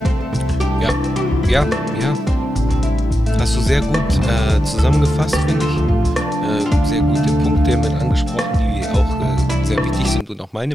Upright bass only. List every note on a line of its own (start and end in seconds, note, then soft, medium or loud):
0.05 0.18 C2 medium
0.33 0.85 C2 loud
0.88 1.41 C2 medium
1.44 1.57 G1 loud
2.27 2.40 A1 loud
2.55 3.07 A1 loud
3.11 3.66 A1 medium
3.66 4.05 E1 medium
4.09 4.22 E1 medium
4.22 4.45 C2 medium
4.50 4.62 D2 medium
4.77 5.29 D2 loud
5.33 5.85 D2 medium
5.89 6.01 A1 loud
6.72 6.85 D2 loud
7.00 7.52 D2 loud
7.55 8.07 D2 medium
8.66 8.79 C2 medium
8.94 9.07 C2 medium
9.22 9.74 C2 loud
9.78 10.21 C2 medium